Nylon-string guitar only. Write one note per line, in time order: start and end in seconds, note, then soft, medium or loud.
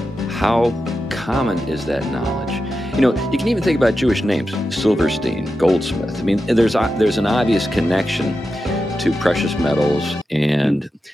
0.00 0.39 A2 medium
0.17 0.83 G3 medium
0.17 0.83 C4 medium
0.17 0.83 D4 medium
0.40 1.29 E3 medium
0.85 1.15 G3 soft
0.85 1.16 C4 soft
0.85 1.16 D4 medium
1.32 2.22 D3 medium
1.32 1.97 F3 medium
1.32 1.98 C4 soft
1.32 1.98 E4 medium
2.00 2.43 G3 medium
2.00 2.43 B3 medium
2.00 2.43 F4 medium
2.23 3.13 C#3 medium
2.47 2.89 G3 medium
2.47 2.89 B3 medium
2.47 2.90 F4 medium
2.94 3.35 G3 medium
2.94 3.35 B3 medium
2.94 3.36 E4 soft
3.16 4.05 C3 medium
3.62 4.24 G3 medium
3.62 4.24 B3 soft
3.62 4.24 E4 soft
4.09 4.98 G2 medium
4.54 4.67 G3 medium
4.54 4.67 B3 soft
4.54 4.67 E4 medium
4.76 5.64 A3 medium
4.76 5.64 C#4 medium
4.76 5.65 G4 medium
4.99 5.89 D#3 soft
5.67 6.56 A3 medium
5.67 6.56 C#4 medium
5.67 6.56 G4 medium
5.91 6.80 A#2 soft
6.59 7.24 G3 soft
6.59 7.25 C4 soft
6.59 7.25 F4 medium
6.82 7.72 D3 soft
7.29 7.48 G3 soft
7.29 7.48 C4 medium
7.29 7.48 F4 medium
7.51 8.16 G3 medium
7.51 8.16 C4 medium
7.51 8.17 F4 medium
7.74 8.64 A2 medium
8.20 8.62 G3 soft
8.20 8.62 C4 soft
8.20 8.62 F4 soft
8.67 9.56 A#2 soft
8.67 9.32 G#3 medium
8.67 9.32 D4 medium
8.67 9.32 G4 medium
9.34 10.22 G#3 medium
9.34 10.22 D4 medium
9.34 10.22 G4 medium
9.58 10.22 F3 medium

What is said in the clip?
how common is that knowledge? You know, you can even think about Jewish names: Silverstein, Goldsmith. I mean, there's uh, there's an obvious connection to precious metals, and hmm.